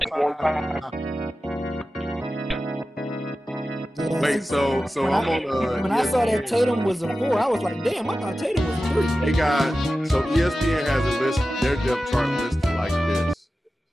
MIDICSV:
0, 0, Header, 1, 8, 480
1, 0, Start_track
1, 0, Tempo, 509338
1, 394, Time_signature, 4, 2, 24, 8
1, 12566, End_track
2, 0, Start_track
2, 0, Title_t, "Muted trumpet"
2, 0, Program_c, 0, 59
2, 8068, Note_on_c, 0, 66, 71
2, 8296, Note_off_c, 0, 66, 0
2, 8300, Note_on_c, 0, 70, 76
2, 8755, Note_off_c, 0, 70, 0
2, 8800, Note_on_c, 0, 70, 61
2, 9162, Note_on_c, 0, 73, 65
2, 9177, Note_off_c, 0, 70, 0
2, 9268, Note_off_c, 0, 73, 0
2, 9273, Note_on_c, 0, 73, 73
2, 9383, Note_off_c, 0, 73, 0
2, 9520, Note_on_c, 0, 75, 88
2, 9658, Note_on_c, 0, 73, 66
2, 9672, Note_off_c, 0, 75, 0
2, 9751, Note_on_c, 0, 75, 89
2, 9765, Note_off_c, 0, 73, 0
2, 10233, Note_on_c, 0, 73, 89
2, 10248, Note_off_c, 0, 75, 0
2, 10715, Note_on_c, 0, 71, 76
2, 10729, Note_off_c, 0, 73, 0
2, 11063, Note_off_c, 0, 71, 0
2, 11069, Note_on_c, 0, 70, 67
2, 11180, Note_off_c, 0, 70, 0
2, 11187, Note_on_c, 0, 71, 90
2, 11415, Note_off_c, 0, 71, 0
2, 11420, Note_on_c, 0, 71, 98
2, 11771, Note_off_c, 0, 71, 0
2, 11898, Note_on_c, 0, 76, 107
2, 12130, Note_off_c, 0, 76, 0
2, 12144, Note_on_c, 0, 74, 98
2, 12566, Note_off_c, 0, 74, 0
2, 12566, End_track
3, 0, Start_track
3, 0, Title_t, "Clean electric guitar"
3, 0, Program_c, 1, 27
3, 8077, Note_on_c, 1, 63, 80
3, 8204, Note_off_c, 1, 63, 0
3, 8451, Note_on_c, 1, 65, 60
3, 8577, Note_off_c, 1, 65, 0
3, 8691, Note_on_c, 1, 63, 68
3, 8817, Note_off_c, 1, 63, 0
3, 8929, Note_on_c, 1, 63, 57
3, 9055, Note_off_c, 1, 63, 0
3, 9753, Note_on_c, 1, 61, 67
3, 9881, Note_off_c, 1, 61, 0
3, 9993, Note_on_c, 1, 63, 78
3, 10121, Note_off_c, 1, 63, 0
3, 10363, Note_on_c, 1, 64, 64
3, 10491, Note_off_c, 1, 64, 0
3, 10600, Note_on_c, 1, 63, 60
3, 10728, Note_off_c, 1, 63, 0
3, 10839, Note_on_c, 1, 63, 55
3, 10967, Note_off_c, 1, 63, 0
3, 11672, Note_on_c, 1, 61, 64
3, 11800, Note_off_c, 1, 61, 0
3, 11905, Note_on_c, 1, 62, 86
3, 12035, Note_off_c, 1, 62, 0
3, 12277, Note_on_c, 1, 64, 60
3, 12406, Note_off_c, 1, 64, 0
3, 12516, Note_on_c, 1, 62, 67
3, 12566, Note_off_c, 1, 62, 0
3, 12566, End_track
4, 0, Start_track
4, 0, Title_t, "Overdriven electric guitar"
4, 0, Program_c, 2, 29
4, 8096, Note_on_c, 2, 54, 50
4, 8311, Note_off_c, 2, 54, 0
4, 8340, Note_on_c, 2, 58, 63
4, 8776, Note_off_c, 2, 58, 0
4, 8806, Note_on_c, 2, 58, 72
4, 9177, Note_off_c, 2, 58, 0
4, 9177, Note_on_c, 2, 61, 73
4, 9283, Note_off_c, 2, 61, 0
4, 9297, Note_on_c, 2, 61, 68
4, 9359, Note_off_c, 2, 61, 0
4, 9532, Note_on_c, 2, 63, 63
4, 9659, Note_off_c, 2, 63, 0
4, 9659, Note_on_c, 2, 61, 54
4, 9778, Note_off_c, 2, 61, 0
4, 9778, Note_on_c, 2, 63, 63
4, 10268, Note_off_c, 2, 63, 0
4, 10268, Note_on_c, 2, 61, 75
4, 10751, Note_off_c, 2, 61, 0
4, 10751, Note_on_c, 2, 59, 78
4, 11103, Note_off_c, 2, 59, 0
4, 11114, Note_on_c, 2, 58, 65
4, 11205, Note_off_c, 2, 58, 0
4, 11220, Note_on_c, 2, 59, 66
4, 11433, Note_off_c, 2, 59, 0
4, 11458, Note_on_c, 2, 59, 67
4, 11792, Note_off_c, 2, 59, 0
4, 11944, Note_on_c, 2, 64, 67
4, 12155, Note_off_c, 2, 64, 0
4, 12176, Note_on_c, 2, 62, 79
4, 12566, Note_off_c, 2, 62, 0
4, 12566, End_track
5, 0, Start_track
5, 0, Title_t, "Tonewheel organ"
5, 0, Program_c, 3, 16
5, 389, Note_on_c, 3, 58, 59
5, 393, Note_on_c, 3, 39, 65
5, 393, Note_on_c, 3, 61, 65
5, 394, Note_on_c, 3, 54, 64
5, 394, Note_on_c, 3, 65, 75
5, 745, Note_off_c, 3, 58, 0
5, 746, Note_off_c, 3, 39, 0
5, 747, Note_off_c, 3, 54, 0
5, 747, Note_off_c, 3, 61, 0
5, 747, Note_off_c, 3, 65, 0
5, 870, Note_on_c, 3, 54, 52
5, 872, Note_on_c, 3, 61, 52
5, 874, Note_on_c, 3, 39, 65
5, 874, Note_on_c, 3, 63, 63
5, 876, Note_on_c, 3, 58, 59
5, 1225, Note_off_c, 3, 54, 0
5, 1227, Note_off_c, 3, 39, 0
5, 1227, Note_off_c, 3, 61, 0
5, 1227, Note_off_c, 3, 63, 0
5, 1229, Note_off_c, 3, 58, 0
5, 1351, Note_on_c, 3, 58, 57
5, 1352, Note_on_c, 3, 39, 67
5, 1352, Note_on_c, 3, 61, 63
5, 1353, Note_on_c, 3, 54, 63
5, 1356, Note_on_c, 3, 65, 72
5, 1706, Note_off_c, 3, 58, 0
5, 1707, Note_off_c, 3, 39, 0
5, 1707, Note_off_c, 3, 54, 0
5, 1707, Note_off_c, 3, 61, 0
5, 1709, Note_off_c, 3, 65, 0
5, 1837, Note_on_c, 3, 61, 70
5, 1839, Note_on_c, 3, 54, 71
5, 1839, Note_on_c, 3, 58, 68
5, 1842, Note_on_c, 3, 65, 82
5, 1843, Note_on_c, 3, 39, 74
5, 2077, Note_off_c, 3, 61, 0
5, 2078, Note_off_c, 3, 54, 0
5, 2078, Note_off_c, 3, 58, 0
5, 2079, Note_off_c, 3, 65, 0
5, 2080, Note_off_c, 3, 39, 0
5, 2083, Note_on_c, 3, 56, 61
5, 2083, Note_on_c, 3, 59, 64
5, 2086, Note_on_c, 3, 49, 68
5, 2086, Note_on_c, 3, 63, 62
5, 2087, Note_on_c, 3, 64, 77
5, 2663, Note_off_c, 3, 56, 0
5, 2664, Note_off_c, 3, 59, 0
5, 2665, Note_off_c, 3, 49, 0
5, 2665, Note_off_c, 3, 63, 0
5, 2666, Note_off_c, 3, 64, 0
5, 2795, Note_on_c, 3, 49, 66
5, 2797, Note_on_c, 3, 63, 60
5, 2799, Note_on_c, 3, 59, 54
5, 2801, Note_on_c, 3, 56, 67
5, 2801, Note_on_c, 3, 64, 69
5, 3149, Note_off_c, 3, 49, 0
5, 3150, Note_off_c, 3, 63, 0
5, 3151, Note_off_c, 3, 59, 0
5, 3152, Note_off_c, 3, 56, 0
5, 3152, Note_off_c, 3, 64, 0
5, 3271, Note_on_c, 3, 63, 62
5, 3273, Note_on_c, 3, 49, 63
5, 3273, Note_on_c, 3, 56, 67
5, 3275, Note_on_c, 3, 59, 63
5, 3278, Note_on_c, 3, 64, 75
5, 3627, Note_off_c, 3, 63, 0
5, 3628, Note_off_c, 3, 49, 0
5, 3628, Note_off_c, 3, 56, 0
5, 3629, Note_off_c, 3, 59, 0
5, 3630, Note_off_c, 3, 64, 0
5, 3752, Note_on_c, 3, 59, 73
5, 3753, Note_on_c, 3, 49, 84
5, 3755, Note_on_c, 3, 63, 79
5, 3756, Note_on_c, 3, 64, 91
5, 3758, Note_on_c, 3, 56, 73
5, 4107, Note_off_c, 3, 59, 0
5, 4108, Note_off_c, 3, 49, 0
5, 4109, Note_off_c, 3, 63, 0
5, 4110, Note_off_c, 3, 56, 0
5, 4110, Note_off_c, 3, 64, 0
5, 4236, Note_on_c, 3, 55, 65
5, 4238, Note_on_c, 3, 59, 67
5, 4240, Note_on_c, 3, 40, 76
5, 4241, Note_on_c, 3, 66, 83
5, 4244, Note_on_c, 3, 62, 72
5, 4590, Note_off_c, 3, 55, 0
5, 4591, Note_off_c, 3, 59, 0
5, 4592, Note_off_c, 3, 40, 0
5, 4592, Note_off_c, 3, 66, 0
5, 4594, Note_off_c, 3, 62, 0
5, 4722, Note_on_c, 3, 40, 61
5, 4724, Note_on_c, 3, 55, 59
5, 4724, Note_on_c, 3, 62, 55
5, 4725, Note_on_c, 3, 66, 69
5, 4727, Note_on_c, 3, 59, 55
5, 5073, Note_off_c, 3, 40, 0
5, 5074, Note_off_c, 3, 55, 0
5, 5074, Note_off_c, 3, 62, 0
5, 5074, Note_off_c, 3, 66, 0
5, 5075, Note_off_c, 3, 59, 0
5, 5199, Note_on_c, 3, 40, 73
5, 5203, Note_on_c, 3, 59, 65
5, 5203, Note_on_c, 3, 66, 77
5, 5205, Note_on_c, 3, 55, 59
5, 5205, Note_on_c, 3, 62, 61
5, 5551, Note_off_c, 3, 40, 0
5, 5554, Note_off_c, 3, 59, 0
5, 5554, Note_off_c, 3, 62, 0
5, 5554, Note_off_c, 3, 66, 0
5, 5555, Note_off_c, 3, 55, 0
5, 5681, Note_on_c, 3, 69, 93
5, 5682, Note_on_c, 3, 40, 77
5, 5682, Note_on_c, 3, 55, 72
5, 5682, Note_on_c, 3, 59, 73
5, 5684, Note_on_c, 3, 62, 72
5, 6033, Note_off_c, 3, 40, 0
5, 6033, Note_off_c, 3, 55, 0
5, 6033, Note_off_c, 3, 59, 0
5, 6033, Note_off_c, 3, 69, 0
5, 6034, Note_off_c, 3, 62, 0
5, 6153, Note_on_c, 3, 44, 77
5, 6153, Note_on_c, 3, 58, 70
5, 6155, Note_on_c, 3, 59, 64
5, 6156, Note_on_c, 3, 63, 71
5, 6158, Note_on_c, 3, 66, 88
5, 6508, Note_off_c, 3, 44, 0
5, 6508, Note_off_c, 3, 58, 0
5, 6510, Note_off_c, 3, 59, 0
5, 6510, Note_off_c, 3, 63, 0
5, 6511, Note_off_c, 3, 66, 0
5, 6630, Note_on_c, 3, 44, 66
5, 6631, Note_on_c, 3, 63, 62
5, 6632, Note_on_c, 3, 59, 61
5, 6633, Note_on_c, 3, 58, 63
5, 6633, Note_on_c, 3, 66, 75
5, 6987, Note_off_c, 3, 44, 0
5, 6988, Note_off_c, 3, 59, 0
5, 6988, Note_off_c, 3, 63, 0
5, 6989, Note_off_c, 3, 58, 0
5, 6989, Note_off_c, 3, 66, 0
5, 7107, Note_on_c, 3, 58, 61
5, 7109, Note_on_c, 3, 44, 59
5, 7109, Note_on_c, 3, 59, 68
5, 7109, Note_on_c, 3, 63, 67
5, 7113, Note_on_c, 3, 65, 78
5, 7344, Note_on_c, 3, 75, 57
5, 7466, Note_off_c, 3, 44, 0
5, 7466, Note_off_c, 3, 58, 0
5, 7467, Note_off_c, 3, 59, 0
5, 7467, Note_off_c, 3, 63, 0
5, 7469, Note_off_c, 3, 65, 0
5, 7574, Note_off_c, 3, 75, 0
5, 7580, Note_on_c, 3, 44, 74
5, 7581, Note_on_c, 3, 58, 75
5, 7581, Note_on_c, 3, 59, 71
5, 7582, Note_on_c, 3, 68, 86
5, 7584, Note_on_c, 3, 63, 74
5, 7586, Note_on_c, 3, 78, 60
5, 7815, Note_off_c, 3, 78, 0
5, 7825, Note_on_c, 3, 80, 59
5, 7942, Note_off_c, 3, 44, 0
5, 7942, Note_off_c, 3, 58, 0
5, 7943, Note_off_c, 3, 59, 0
5, 7943, Note_off_c, 3, 68, 0
5, 7944, Note_off_c, 3, 63, 0
5, 8055, Note_off_c, 3, 80, 0
5, 8067, Note_on_c, 3, 61, 57
5, 8067, Note_on_c, 3, 65, 59
5, 8067, Note_on_c, 3, 66, 76
5, 8068, Note_on_c, 3, 58, 57
5, 8425, Note_off_c, 3, 61, 0
5, 8425, Note_off_c, 3, 65, 0
5, 8425, Note_off_c, 3, 66, 0
5, 8426, Note_off_c, 3, 58, 0
5, 8551, Note_on_c, 3, 61, 51
5, 8552, Note_on_c, 3, 58, 51
5, 8553, Note_on_c, 3, 65, 55
5, 8556, Note_on_c, 3, 66, 60
5, 8732, Note_off_c, 3, 61, 0
5, 8733, Note_off_c, 3, 58, 0
5, 8733, Note_off_c, 3, 65, 0
5, 8735, Note_off_c, 3, 66, 0
5, 8794, Note_on_c, 3, 58, 69
5, 8794, Note_on_c, 3, 61, 65
5, 8794, Note_on_c, 3, 65, 66
5, 8796, Note_on_c, 3, 66, 68
5, 9316, Note_off_c, 3, 58, 0
5, 9316, Note_off_c, 3, 61, 0
5, 9316, Note_off_c, 3, 65, 0
5, 9317, Note_off_c, 3, 66, 0
5, 9523, Note_on_c, 3, 58, 76
5, 9523, Note_on_c, 3, 65, 72
5, 9523, Note_on_c, 3, 66, 86
5, 9526, Note_on_c, 3, 61, 67
5, 9761, Note_off_c, 3, 58, 0
5, 9761, Note_off_c, 3, 65, 0
5, 9761, Note_off_c, 3, 66, 0
5, 9762, Note_off_c, 3, 61, 0
5, 9766, Note_on_c, 3, 59, 69
5, 9766, Note_on_c, 3, 63, 59
5, 9767, Note_on_c, 3, 52, 66
5, 9769, Note_on_c, 3, 68, 72
5, 10345, Note_off_c, 3, 52, 0
5, 10345, Note_off_c, 3, 59, 0
5, 10345, Note_off_c, 3, 63, 0
5, 10346, Note_off_c, 3, 68, 0
5, 10477, Note_on_c, 3, 70, 65
5, 10478, Note_on_c, 3, 59, 51
5, 10480, Note_on_c, 3, 63, 51
5, 10481, Note_on_c, 3, 64, 50
5, 10655, Note_off_c, 3, 59, 0
5, 10655, Note_off_c, 3, 70, 0
5, 10656, Note_off_c, 3, 63, 0
5, 10657, Note_off_c, 3, 64, 0
5, 10723, Note_on_c, 3, 59, 75
5, 10730, Note_on_c, 3, 63, 71
5, 10730, Note_on_c, 3, 64, 60
5, 10730, Note_on_c, 3, 71, 69
5, 11240, Note_off_c, 3, 59, 0
5, 11243, Note_off_c, 3, 63, 0
5, 11243, Note_off_c, 3, 64, 0
5, 11244, Note_off_c, 3, 71, 0
5, 11439, Note_on_c, 3, 59, 77
5, 11441, Note_on_c, 3, 63, 70
5, 11443, Note_on_c, 3, 64, 72
5, 11445, Note_on_c, 3, 68, 84
5, 11791, Note_off_c, 3, 59, 0
5, 11791, Note_off_c, 3, 63, 0
5, 11793, Note_off_c, 3, 64, 0
5, 11793, Note_off_c, 3, 68, 0
5, 11914, Note_on_c, 3, 59, 59
5, 11917, Note_on_c, 3, 66, 62
5, 11920, Note_on_c, 3, 62, 56
5, 11921, Note_on_c, 3, 67, 76
5, 12268, Note_off_c, 3, 59, 0
5, 12269, Note_off_c, 3, 66, 0
5, 12271, Note_off_c, 3, 62, 0
5, 12271, Note_off_c, 3, 67, 0
5, 12395, Note_on_c, 3, 62, 53
5, 12395, Note_on_c, 3, 69, 61
5, 12397, Note_on_c, 3, 59, 59
5, 12399, Note_on_c, 3, 66, 51
5, 12566, Note_off_c, 3, 59, 0
5, 12566, Note_off_c, 3, 62, 0
5, 12566, Note_off_c, 3, 66, 0
5, 12566, Note_off_c, 3, 69, 0
5, 12566, End_track
6, 0, Start_track
6, 0, Title_t, "Fretless electric bass"
6, 0, Program_c, 4, 35
6, 8080, Note_on_c, 4, 39, 81
6, 8281, Note_off_c, 4, 39, 0
6, 8315, Note_on_c, 4, 39, 66
6, 8921, Note_off_c, 4, 39, 0
6, 9047, Note_on_c, 4, 51, 77
6, 9152, Note_off_c, 4, 51, 0
6, 9174, Note_on_c, 4, 37, 75
6, 9264, Note_off_c, 4, 37, 0
6, 9278, Note_on_c, 4, 51, 77
6, 9479, Note_off_c, 4, 51, 0
6, 9518, Note_on_c, 4, 39, 75
6, 9627, Note_off_c, 4, 39, 0
6, 9760, Note_on_c, 4, 37, 66
6, 9868, Note_off_c, 4, 37, 0
6, 10000, Note_on_c, 4, 32, 96
6, 10108, Note_off_c, 4, 32, 0
6, 10248, Note_on_c, 4, 32, 74
6, 10445, Note_off_c, 4, 32, 0
6, 10953, Note_on_c, 4, 35, 75
6, 11063, Note_off_c, 4, 35, 0
6, 11085, Note_on_c, 4, 32, 77
6, 11179, Note_off_c, 4, 32, 0
6, 11434, Note_on_c, 4, 49, 69
6, 11637, Note_off_c, 4, 49, 0
6, 11796, Note_on_c, 4, 39, 77
6, 11894, Note_off_c, 4, 39, 0
6, 11907, Note_on_c, 4, 40, 94
6, 12113, Note_off_c, 4, 40, 0
6, 12144, Note_on_c, 4, 40, 75
6, 12566, Note_off_c, 4, 40, 0
6, 12566, End_track
7, 0, Start_track
7, 0, Title_t, "Muted fretless electric bass strokes"
7, 11330, Note_on_c, 9, 29, 31
7, 11425, Note_off_c, 9, 29, 0
7, 11668, Note_on_c, 9, 29, 33
7, 11762, Note_off_c, 9, 29, 0
7, 12566, End_track
8, 0, Start_track
8, 0, Title_t, "Drums"
8, 8079, Note_on_c, 9, 36, 105
8, 8080, Note_on_c, 9, 49, 96
8, 8173, Note_off_c, 9, 36, 0
8, 8174, Note_off_c, 9, 49, 0
8, 8322, Note_on_c, 9, 42, 54
8, 8416, Note_off_c, 9, 42, 0
8, 8560, Note_on_c, 9, 42, 72
8, 8654, Note_off_c, 9, 42, 0
8, 8801, Note_on_c, 9, 36, 62
8, 8804, Note_on_c, 9, 42, 44
8, 8895, Note_off_c, 9, 36, 0
8, 8898, Note_off_c, 9, 42, 0
8, 9043, Note_on_c, 9, 42, 73
8, 9045, Note_on_c, 9, 38, 95
8, 9137, Note_off_c, 9, 42, 0
8, 9139, Note_off_c, 9, 38, 0
8, 9279, Note_on_c, 9, 42, 52
8, 9373, Note_off_c, 9, 42, 0
8, 9517, Note_on_c, 9, 42, 84
8, 9519, Note_on_c, 9, 36, 78
8, 9611, Note_off_c, 9, 42, 0
8, 9614, Note_off_c, 9, 36, 0
8, 9761, Note_on_c, 9, 36, 81
8, 9762, Note_on_c, 9, 42, 60
8, 9855, Note_off_c, 9, 36, 0
8, 9856, Note_off_c, 9, 42, 0
8, 10000, Note_on_c, 9, 42, 88
8, 10094, Note_off_c, 9, 42, 0
8, 10234, Note_on_c, 9, 42, 57
8, 10328, Note_off_c, 9, 42, 0
8, 10474, Note_on_c, 9, 42, 64
8, 10568, Note_off_c, 9, 42, 0
8, 10714, Note_on_c, 9, 42, 44
8, 10715, Note_on_c, 9, 36, 65
8, 10809, Note_off_c, 9, 36, 0
8, 10809, Note_off_c, 9, 42, 0
8, 10950, Note_on_c, 9, 42, 66
8, 10952, Note_on_c, 9, 38, 97
8, 11044, Note_off_c, 9, 42, 0
8, 11046, Note_off_c, 9, 38, 0
8, 11192, Note_on_c, 9, 42, 52
8, 11287, Note_off_c, 9, 42, 0
8, 11430, Note_on_c, 9, 42, 75
8, 11432, Note_on_c, 9, 36, 75
8, 11524, Note_off_c, 9, 42, 0
8, 11526, Note_off_c, 9, 36, 0
8, 11671, Note_on_c, 9, 42, 49
8, 11766, Note_off_c, 9, 42, 0
8, 11906, Note_on_c, 9, 42, 76
8, 11910, Note_on_c, 9, 36, 102
8, 12001, Note_off_c, 9, 42, 0
8, 12004, Note_off_c, 9, 36, 0
8, 12151, Note_on_c, 9, 42, 55
8, 12245, Note_off_c, 9, 42, 0
8, 12391, Note_on_c, 9, 42, 73
8, 12485, Note_off_c, 9, 42, 0
8, 12566, End_track
0, 0, End_of_file